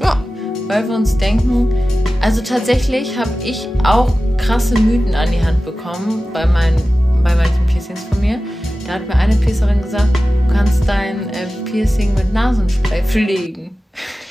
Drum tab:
HH |x--xx--xx--xx--x|x--xx--xx--xx--x|x--xx--xx--xx--x|x--xx--xx--xx--x|
SD |------------r---|------------r---|------------r---|------------r---|
T2 |------o---------|---o--o---------|------o---------|---o--o---------|
BD |o-------o-------|o-------o-------|o-------o-------|o-------o-------|

HH |x--xx--xx--xx--x|
SD |------------r---|
T2 |------o---------|
BD |o-------o-------|